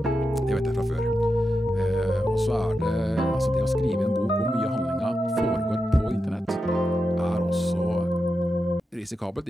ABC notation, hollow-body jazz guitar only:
X:1
M:4/4
L:1/8
Q:"Swing" 1/4=109
K:Cdor
V:1 name="Hollow-body jazz guitar"
[B,=EA] z6 z | z3 [G,C=E] z4 | z3 [B,=EA] z3 [F,A,_EG] | [F,A,EG]8 |]